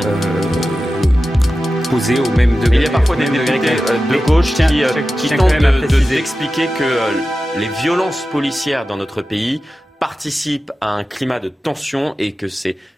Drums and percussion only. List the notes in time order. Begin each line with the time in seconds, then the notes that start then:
0.02 closed hi-hat
0.22 closed hi-hat
0.43 closed hi-hat
0.53 closed hi-hat
0.63 closed hi-hat
1.03 kick, closed hi-hat
1.24 closed hi-hat
1.35 kick
1.44 closed hi-hat
1.64 closed hi-hat
1.85 closed hi-hat
2.05 closed hi-hat
2.16 closed hi-hat
2.25 closed hi-hat
2.36 kick
2.66 kick, closed hi-hat
2.86 closed hi-hat
2.97 kick
3.06 closed hi-hat
3.26 closed hi-hat
3.47 closed hi-hat
3.67 closed hi-hat
3.78 closed hi-hat
3.87 closed hi-hat
4.28 kick, closed hi-hat
4.48 closed hi-hat
4.59 kick
4.68 closed hi-hat
4.89 closed hi-hat
5.09 closed hi-hat
5.29 closed hi-hat
5.40 kick, closed hi-hat
5.49 closed hi-hat
5.60 kick
5.90 kick, crash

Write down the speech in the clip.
euh, posé au même degré. il y a parfois des députés euh, de gauche qui, tentent d'expliquer que les violences policières dans notre pays participent à un climat de tension et que c'est